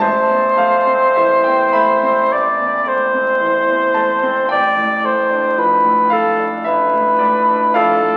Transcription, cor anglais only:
0, 0, Header, 1, 2, 480
1, 0, Start_track
1, 0, Key_signature, 0, "minor"
1, 0, Tempo, 1151631
1, 6, Time_signature, 4, 2, 24, 8
1, 966, Tempo, 1102941
1, 1446, Tempo, 1081081
1, 3554, End_track
2, 0, Start_track
2, 0, Title_t, "Cor anglais"
2, 0, Program_c, 0, 69
2, 6, Note_on_c, 0, 72, 69
2, 968, Note_on_c, 0, 74, 58
2, 975, Note_off_c, 0, 72, 0
2, 1209, Note_on_c, 0, 72, 61
2, 1216, Note_off_c, 0, 74, 0
2, 1927, Note_off_c, 0, 72, 0
2, 1929, Note_on_c, 0, 74, 63
2, 2170, Note_on_c, 0, 72, 55
2, 2177, Note_off_c, 0, 74, 0
2, 2409, Note_on_c, 0, 71, 63
2, 2416, Note_off_c, 0, 72, 0
2, 2646, Note_on_c, 0, 69, 55
2, 2653, Note_off_c, 0, 71, 0
2, 2801, Note_off_c, 0, 69, 0
2, 2888, Note_on_c, 0, 71, 61
2, 3370, Note_on_c, 0, 69, 57
2, 3377, Note_off_c, 0, 71, 0
2, 3554, Note_off_c, 0, 69, 0
2, 3554, End_track
0, 0, End_of_file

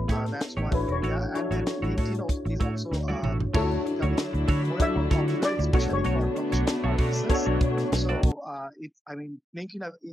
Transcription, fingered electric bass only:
0, 0, Header, 1, 2, 480
1, 0, Start_track
1, 0, Tempo, 626305
1, 791, Time_signature, 4, 2, 24, 8
1, 6374, End_track
2, 0, Start_track
2, 0, Title_t, "Fingered electric bass"
2, 0, Program_c, 0, 33
2, 70, Note_on_c, 0, 45, 98
2, 236, Note_off_c, 0, 45, 0
2, 437, Note_on_c, 0, 33, 84
2, 514, Note_off_c, 0, 33, 0
2, 551, Note_on_c, 0, 33, 88
2, 641, Note_off_c, 0, 33, 0
2, 678, Note_on_c, 0, 28, 90
2, 755, Note_off_c, 0, 28, 0
2, 787, Note_on_c, 0, 33, 79
2, 955, Note_off_c, 0, 33, 0
2, 1155, Note_on_c, 0, 33, 76
2, 1234, Note_off_c, 0, 33, 0
2, 1399, Note_on_c, 0, 33, 91
2, 1477, Note_off_c, 0, 33, 0
2, 1514, Note_on_c, 0, 45, 83
2, 1680, Note_off_c, 0, 45, 0
2, 1882, Note_on_c, 0, 33, 75
2, 1959, Note_off_c, 0, 33, 0
2, 1998, Note_on_c, 0, 45, 92
2, 2163, Note_off_c, 0, 45, 0
2, 2235, Note_on_c, 0, 38, 76
2, 2401, Note_off_c, 0, 38, 0
2, 2475, Note_on_c, 0, 33, 78
2, 2641, Note_off_c, 0, 33, 0
2, 2715, Note_on_c, 0, 38, 92
2, 2881, Note_off_c, 0, 38, 0
2, 3086, Note_on_c, 0, 38, 102
2, 3162, Note_off_c, 0, 38, 0
2, 3326, Note_on_c, 0, 38, 107
2, 3402, Note_off_c, 0, 38, 0
2, 3438, Note_on_c, 0, 50, 87
2, 3603, Note_off_c, 0, 50, 0
2, 3802, Note_on_c, 0, 38, 97
2, 3879, Note_off_c, 0, 38, 0
2, 3918, Note_on_c, 0, 50, 104
2, 4083, Note_off_c, 0, 50, 0
2, 4283, Note_on_c, 0, 38, 87
2, 4360, Note_off_c, 0, 38, 0
2, 4395, Note_on_c, 0, 35, 105
2, 4484, Note_off_c, 0, 35, 0
2, 4529, Note_on_c, 0, 30, 102
2, 4603, Note_off_c, 0, 30, 0
2, 4636, Note_on_c, 0, 35, 97
2, 4801, Note_off_c, 0, 35, 0
2, 5004, Note_on_c, 0, 35, 108
2, 5080, Note_off_c, 0, 35, 0
2, 5242, Note_on_c, 0, 35, 102
2, 5318, Note_off_c, 0, 35, 0
2, 5352, Note_on_c, 0, 47, 102
2, 5518, Note_off_c, 0, 47, 0
2, 5722, Note_on_c, 0, 35, 92
2, 5798, Note_off_c, 0, 35, 0
2, 5833, Note_on_c, 0, 47, 99
2, 5999, Note_off_c, 0, 47, 0
2, 6072, Note_on_c, 0, 35, 84
2, 6237, Note_off_c, 0, 35, 0
2, 6310, Note_on_c, 0, 35, 86
2, 6374, Note_off_c, 0, 35, 0
2, 6374, End_track
0, 0, End_of_file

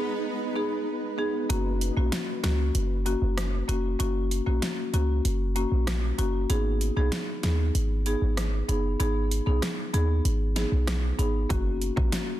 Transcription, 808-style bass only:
0, 0, Header, 1, 2, 480
1, 0, Start_track
1, 0, Tempo, 625000
1, 1152, Time_signature, 4, 2, 24, 8
1, 9522, End_track
2, 0, Start_track
2, 0, Title_t, "808-style bass"
2, 0, Program_c, 0, 38
2, 1152, Note_on_c, 0, 30, 104
2, 1464, Note_off_c, 0, 30, 0
2, 1512, Note_on_c, 0, 34, 90
2, 1616, Note_off_c, 0, 34, 0
2, 1873, Note_on_c, 0, 37, 88
2, 2080, Note_off_c, 0, 37, 0
2, 2111, Note_on_c, 0, 30, 106
2, 2423, Note_off_c, 0, 30, 0
2, 2472, Note_on_c, 0, 30, 92
2, 2784, Note_off_c, 0, 30, 0
2, 2832, Note_on_c, 0, 29, 91
2, 3040, Note_off_c, 0, 29, 0
2, 3073, Note_on_c, 0, 30, 112
2, 3384, Note_off_c, 0, 30, 0
2, 3432, Note_on_c, 0, 34, 81
2, 3536, Note_off_c, 0, 34, 0
2, 3791, Note_on_c, 0, 37, 91
2, 3999, Note_off_c, 0, 37, 0
2, 4032, Note_on_c, 0, 30, 109
2, 4344, Note_off_c, 0, 30, 0
2, 4390, Note_on_c, 0, 34, 91
2, 4703, Note_off_c, 0, 34, 0
2, 4751, Note_on_c, 0, 30, 88
2, 4960, Note_off_c, 0, 30, 0
2, 4991, Note_on_c, 0, 32, 114
2, 5304, Note_off_c, 0, 32, 0
2, 5351, Note_on_c, 0, 35, 91
2, 5456, Note_off_c, 0, 35, 0
2, 5712, Note_on_c, 0, 39, 89
2, 5920, Note_off_c, 0, 39, 0
2, 5951, Note_on_c, 0, 32, 110
2, 6264, Note_off_c, 0, 32, 0
2, 6311, Note_on_c, 0, 32, 90
2, 6623, Note_off_c, 0, 32, 0
2, 6673, Note_on_c, 0, 30, 91
2, 6880, Note_off_c, 0, 30, 0
2, 6912, Note_on_c, 0, 32, 102
2, 7224, Note_off_c, 0, 32, 0
2, 7272, Note_on_c, 0, 35, 97
2, 7376, Note_off_c, 0, 35, 0
2, 7633, Note_on_c, 0, 39, 90
2, 7841, Note_off_c, 0, 39, 0
2, 7872, Note_on_c, 0, 32, 105
2, 8184, Note_off_c, 0, 32, 0
2, 8232, Note_on_c, 0, 35, 93
2, 8544, Note_off_c, 0, 35, 0
2, 8592, Note_on_c, 0, 32, 94
2, 8800, Note_off_c, 0, 32, 0
2, 8833, Note_on_c, 0, 30, 104
2, 9144, Note_off_c, 0, 30, 0
2, 9194, Note_on_c, 0, 34, 95
2, 9297, Note_off_c, 0, 34, 0
2, 9522, End_track
0, 0, End_of_file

